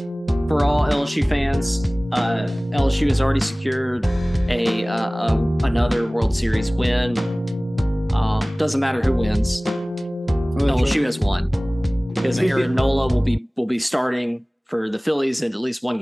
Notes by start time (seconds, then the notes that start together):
Already playing: F3 F4 G#4 C5
0.28 D#2 D#3 A#3 F4 G4, kick, closed hi-hat
0.60 C2, kick, closed hi-hat
0.79 kick
0.91 snare, clap, closed hi-hat
1.22 F1, kick, closed hi-hat
1.53 A#1 A#2 F3 C#4 A#4, kick, closed hi-hat
1.84 kick, closed hi-hat
2.16 A#2 F3 C#4 A#4, snare, clap, closed hi-hat
2.48 open hi-hat
2.78 G#1 G#2 D#3 C4 A#4, kick, closed hi-hat
3.10 G#1, kick, closed hi-hat
3.41 snare, clap, closed hi-hat
3.72 closed hi-hat
4.03 F1 F3 F4 G#4 C5, kick, closed hi-hat, crash
4.34 kick, closed hi-hat
4.65 F3 F4 G#4 C5, snare, clap, closed hi-hat
4.98 closed hi-hat
5.28 D#2 D#3 A#3 F4 G4, kick, closed hi-hat
5.60 C2, kick, closed hi-hat
5.79 kick
5.91 snare, clap, closed hi-hat
6.22 F1, kick, closed hi-hat
6.53 A#1 A#2 F3 C#4 A#4, kick, closed hi-hat
6.84 kick, closed hi-hat
7.16 A#2 F3 C#4 A#4, snare, clap, closed hi-hat
7.47 closed hi-hat
7.78 G#1 G#2 D#3 C4 A#4, kick, closed hi-hat
8.10 G#1, kick, closed hi-hat
8.41 snare, clap, closed hi-hat
8.72 closed hi-hat
9.03 F1 F3 F4 G#4 C5, kick, closed hi-hat
9.34 kick, closed hi-hat
9.65 F3 F4 G#4 C5, snare, clap, closed hi-hat
9.97 closed hi-hat
10.28 D#2 D#3 A#3 F4 G4, kick, closed hi-hat
10.60 C2, kick, closed hi-hat
10.79 kick
10.91 snare, clap, closed hi-hat
11.22 F1, kick, closed hi-hat
11.52 A#1 A#2 F3 C#4 A#4, kick, closed hi-hat
11.84 kick, closed hi-hat
12.16 A#2 F3 C#4 A#4, snare, clap, closed hi-hat
12.47 open hi-hat
12.78 G#1 G#2 D#3 C4 A#4, kick, closed hi-hat
13.10 G#1, kick, closed hi-hat